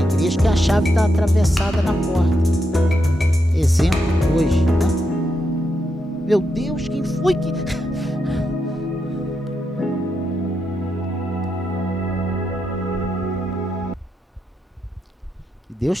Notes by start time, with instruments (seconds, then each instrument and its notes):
Already playing: analog synth bass F#2, tine electric piano F#3 B3 C#4 D#4
0.00 tine electric piano G#4
0.10 open hi-hat, high bongo, cabasa
0.18 open hi-hat
0.27 open hi-hat, cabasa
0.37 analog synth bass E2, tine electric piano F#3 B3 D#4 E4, kick, open hi-hat, cabasa
0.41 tine electric piano G#4
0.56 low conga
0.69 high bongo, high conga, cabasa
0.85 analog synth bass E2, open hi-hat, cabasa, claves
0.98 open hi-hat, cabasa
1.14 high bongo, cabasa
1.27 analog synth bass E2, open hi-hat, cabasa
1.44 kick, open hi-hat, high conga, cabasa
1.57 finger snap, open hi-hat, cabasa
1.73 analog synth bass E2, high bongo, low conga
1.84 tine electric piano F#3 B3 D#4 E4, kick, high conga, cabasa
1.88 tine electric piano G#4
2.03 open hi-hat, cabasa
2.15 analog synth bass E2, high bongo, high conga, cabasa
2.32 low conga, cabasa
2.45 open hi-hat, cabasa
2.53 open hi-hat
2.62 open hi-hat, cabasa
2.73 analog synth bass E2, tine electric piano F#3 B3 D#4 E4 B4, open hi-hat, high bongo, cabasa
2.91 low conga, cabasa, claves
3.04 open hi-hat, high conga, cabasa
3.20 analog synth bass E2, open hi-hat, high bongo, cabasa, claves
3.33 open hi-hat, cabasa
3.51 cabasa
3.62 analog synth bass E2, open hi-hat, cabasa
3.79 kick, open hi-hat, high bongo, high conga, cabasa
3.91 tine electric piano F#3 B3 D#4 E4 G#4, finger snap, kick, open hi-hat, cabasa
4.08 analog synth bass E2, low conga, cabasa
4.20 tine electric piano F#3 B3 D#4 E4 C#5, kick, open hi-hat, high bongo, high conga, cabasa
4.38 open hi-hat, cabasa
4.50 analog synth bass E2, open hi-hat, high conga, cabasa
4.66 tine electric piano F#3 B3 D#4 E4 G#4, low conga, cabasa
4.81 open hi-hat, high bongo, cabasa
4.89 open hi-hat
4.97 open hi-hat, cabasa
5.07 string machine C#3 E3 G#3 B3 D#5, tine electric piano E3 B3 C#4 D#4
5.12 tine electric piano G#4
9.78 string machine F#2 F#3 G#4 E5, tine electric piano F#3 B3 C#4 E4
9.83 tine electric piano G#4